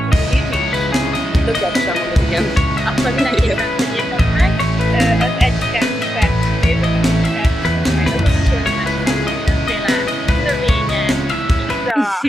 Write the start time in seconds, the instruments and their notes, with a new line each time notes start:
Already playing: clean electric guitar A2 E3 C#4 E4 B4 C#5, overdriven electric guitar A2 E3 A3 C#4 E4
0.12 fingered electric bass C#2, overdriven electric guitar C#3 G#3 C#4 E4, clean electric guitar D#5, kick, crash
0.32 overdriven electric guitar G#3 C#4 E4, kick, ride
0.52 fingered electric bass C#2, overdriven electric guitar C#3 G#3 C#4 E4, clean electric guitar C#5, ride
0.72 overdriven electric guitar C#3 G#3 C#4 E4, clean electric guitar B4, ride
0.91 overdriven electric guitar C#3 G#3 C#4 E4, clean electric guitar G#4, snare, ride
1.13 overdriven electric guitar C#3 G#3 C#4 E4, clean electric guitar D#5, snare, ride
1.32 fingered electric bass C#2, overdriven electric guitar C#3 G#3 C#4 E4, kick, ride
1.54 overdriven electric guitar G#3 C#4 E4, clean electric guitar D#5, snare, ride
1.74 overdriven electric guitar C#3 G#3 C#4 E4, clean electric guitar B4, snare, ride
1.95 overdriven electric guitar G#3 C#4 E4, clean electric guitar D#5, ride
2.15 fingered electric bass C#2, overdriven electric guitar C#3 G#3 C#4 E4, clean electric guitar B4, kick, ride
2.36 overdriven electric guitar G#3 C#4 E4, snare, ride
2.56 fingered electric bass C#2, overdriven electric guitar C#3 G#3 C#4 E4, clean electric guitar C#5, kick, ride
2.77 overdriven electric guitar C#3 G#3 C#4 E4, clean electric guitar D#5, ride
2.97 overdriven electric guitar C#3 G#3 C#4 E4, clean electric guitar C#5, snare, ride
3.17 overdriven electric guitar C#3 G#3 C#4 E4, clean electric guitar E5, snare, ride
3.38 overdriven electric guitar C#3 G#3 C#4 E4, kick, snare, ride
3.58 overdriven electric guitar G#3 C#4 E4, clean electric guitar B4, ride
3.78 overdriven electric guitar C#3 G#3 C#4 E4, clean electric guitar G#4, snare, ride
3.98 overdriven electric guitar G#3 C#4 E4, clean electric guitar B4, ride
4.18 fingered electric bass A1, overdriven electric guitar A2 E3 A3 C#4 E4, clean electric guitar D#5, kick, ride
4.39 overdriven electric guitar A3 C#4 E4, kick, ride
4.59 fingered electric bass A1, overdriven electric guitar E3 A3 C#4 E4, clean electric guitar C#5, snare, ride
4.79 overdriven electric guitar A2 E3 A3 C#4 E4, clean electric guitar B4, ride
4.98 overdriven electric guitar E3 A3 C#4 E4, clean electric guitar G#4, snare, ride
5.19 overdriven electric guitar A2 E3 A3 C#4 E4, clean electric guitar D#5, ride
5.40 fingered electric bass A1, overdriven electric guitar E3 A3 C#4 E4, kick, snare, ride
5.61 overdriven electric guitar A3 C#4 E4, clean electric guitar D#5, snare, ride
5.80 overdriven electric guitar A2 E3 A3 C#4 E4, clean electric guitar B4, snare, ride
6.01 overdriven electric guitar A3 C#4 E4, clean electric guitar D#5, snare, ride
6.21 fingered electric bass A1, overdriven electric guitar A2 E3 A3 C#4 E4, clean electric guitar B4, kick, ride
6.41 overdriven electric guitar A3 C#4 E4, ride
6.61 fingered electric bass A1, overdriven electric guitar E3 A3 C#4 E4, clean electric guitar C#5, kick, snare, ride
6.82 overdriven electric guitar A2 E3 A3 C#4 E4, clean electric guitar D#5, ride
7.02 overdriven electric guitar E3 A3 C#4 E4, clean electric guitar C#5, snare, ride
7.22 overdriven electric guitar A2 E3 A3 C#4 E4, clean electric guitar E5, ride
7.43 overdriven electric guitar E3 A3 C#4 E4, kick, ride
7.63 fingered electric bass E2, overdriven electric guitar A3 C#4 E4, clean electric guitar B4, snare, ride
7.84 fingered electric bass D#2, overdriven electric guitar A2 E3 A3 C#4 E4, clean electric guitar G#4, snare, ride
8.04 fingered electric bass C#2, overdriven electric guitar A3 C#4 E4, clean electric guitar B4, snare
8.19 floor tom
8.26 fingered electric bass C#2, overdriven electric guitar C#3 G#3 C#4 E4, clean electric guitar D#5, kick, crash
8.46 overdriven electric guitar G#3 C#4 E4, kick, ride
8.65 fingered electric bass C#2, overdriven electric guitar C#3 G#3 C#4 E4, clean electric guitar C#5, snare, ride
8.85 overdriven electric guitar C#3 G#3 C#4 E4, clean electric guitar B4, ride
9.06 overdriven electric guitar C#3 G#3 C#4 E4, clean electric guitar G#4, snare, ride
9.26 overdriven electric guitar C#3 G#3 C#4 E4, clean electric guitar D#5, ride
9.47 fingered electric bass C#2, overdriven electric guitar C#3 G#3 C#4 E4, kick, ride
9.67 overdriven electric guitar G#3 C#4 E4, clean electric guitar D#5, snare, ride
9.87 overdriven electric guitar C#3 G#3 C#4 E4, clean electric guitar B4, snare, ride
10.08 overdriven electric guitar G#3 C#4 E4, clean electric guitar D#5, ride
10.28 fingered electric bass C#2, overdriven electric guitar C#3 G#3 C#4 E4, clean electric guitar B4, kick, ride
10.48 overdriven electric guitar G#3 C#4 E4, ride
10.68 fingered electric bass C#2, overdriven electric guitar C#3 G#3 C#4 E4, clean electric guitar C#5, kick, snare, ride
10.88 overdriven electric guitar C#3 G#3 C#4 E4, clean electric guitar D#5, snare, ride
11.08 overdriven electric guitar C#3 G#3 C#4 E4, clean electric guitar C#5, snare, ride
11.29 overdriven electric guitar C#3 G#3 C#4 E4, clean electric guitar E5, ride
11.49 overdriven electric guitar C#3 G#3 C#4 E4, kick, snare, ride
11.70 overdriven electric guitar G#3 C#4 E4, clean electric guitar B4, ride